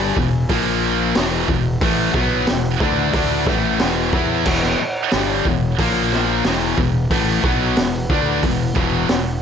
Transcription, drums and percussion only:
0.17 kick
0.49 kick, open hi-hat
1.15 snare, open hi-hat
1.48 kick
1.81 kick, open hi-hat
2.14 kick
2.47 snare, open hi-hat
2.80 kick
3.13 kick, open hi-hat
3.47 kick, snare
3.79 snare, open hi-hat
4.13 kick
4.45 kick, crash
4.63 snare
5.11 snare, open hi-hat
5.45 kick
5.79 kick, open hi-hat
6.12 snare
6.44 snare, open hi-hat
6.78 kick
7.10 kick, open hi-hat
7.44 kick
7.77 snare, open hi-hat
8.10 kick
8.43 kick, open hi-hat
8.76 kick
9.09 snare, open hi-hat

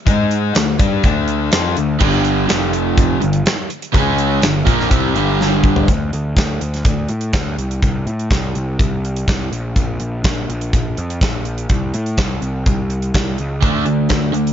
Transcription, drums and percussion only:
0.07 kick, closed hi-hat
0.31 closed hi-hat
0.55 snare, closed hi-hat
0.79 kick, closed hi-hat
1.03 kick, closed hi-hat
1.28 closed hi-hat
1.52 snare, closed hi-hat
1.77 closed hi-hat
2.00 kick, crash
2.25 closed hi-hat
2.49 snare, closed hi-hat
2.73 closed hi-hat
2.98 kick, closed hi-hat
3.22 closed hi-hat
3.33 closed hi-hat
3.46 snare, closed hi-hat
3.70 closed hi-hat
3.82 closed hi-hat
3.94 kick, closed hi-hat
4.18 closed hi-hat
4.42 snare, closed hi-hat
4.67 kick, closed hi-hat
4.80 snare
4.91 kick, closed hi-hat
5.16 closed hi-hat
5.41 snare
5.64 kick
5.76 floor tom
5.88 kick, closed hi-hat
6.13 closed hi-hat
6.37 kick, snare, closed hi-hat
6.61 closed hi-hat
6.74 snare, closed hi-hat
6.85 kick, closed hi-hat
7.08 closed hi-hat
7.21 closed hi-hat
7.33 kick, snare, closed hi-hat
7.58 closed hi-hat
7.71 closed hi-hat
7.82 kick, closed hi-hat
8.07 closed hi-hat
8.19 closed hi-hat
8.30 kick, snare, closed hi-hat
8.55 closed hi-hat
8.79 kick, closed hi-hat
9.05 closed hi-hat
9.16 closed hi-hat
9.28 kick, snare, closed hi-hat
9.53 closed hi-hat
9.76 kick, closed hi-hat
10.00 closed hi-hat
10.24 kick, snare, closed hi-hat
10.50 closed hi-hat
10.61 closed hi-hat
10.73 kick, closed hi-hat
10.97 closed hi-hat
11.10 closed hi-hat
11.21 kick, snare, closed hi-hat
11.45 closed hi-hat
11.58 closed hi-hat
11.69 kick, closed hi-hat
11.94 closed hi-hat
12.06 closed hi-hat
12.17 kick, snare, closed hi-hat
12.42 closed hi-hat
12.66 kick, closed hi-hat
12.90 closed hi-hat
13.02 closed hi-hat
13.14 kick, snare, closed hi-hat
13.38 closed hi-hat
13.62 kick, closed hi-hat
13.86 closed hi-hat
14.09 kick, snare, closed hi-hat
14.34 closed hi-hat
14.47 closed hi-hat

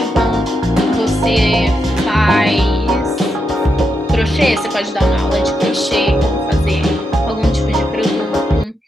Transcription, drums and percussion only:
0.03 closed hi-hat
0.16 kick, closed hi-hat
0.33 closed hi-hat
0.46 closed hi-hat
0.63 closed hi-hat
0.77 snare, clap
0.93 snare, closed hi-hat
1.07 closed hi-hat
1.23 closed hi-hat
1.36 kick, closed hi-hat
1.53 closed hi-hat
1.67 kick, closed hi-hat
1.84 snare, closed hi-hat
1.97 snare, clap
2.29 snare
2.46 snare
2.58 kick, closed hi-hat
2.88 closed hi-hat
3.18 snare, closed hi-hat
3.49 closed hi-hat
3.65 kick
3.78 kick, closed hi-hat
4.09 kick, closed hi-hat
4.28 snare
4.41 snare, closed hi-hat
4.70 closed hi-hat
5.00 kick, closed hi-hat
5.18 closed hi-hat
5.31 closed hi-hat
5.60 snare, closed hi-hat
5.91 closed hi-hat
6.08 kick
6.21 kick, closed hi-hat
6.52 kick, closed hi-hat
6.69 snare, closed hi-hat
6.83 snare, closed hi-hat
7.13 kick, closed hi-hat
7.43 kick, closed hi-hat
7.73 closed hi-hat
8.03 snare, closed hi-hat
8.34 closed hi-hat
8.51 kick

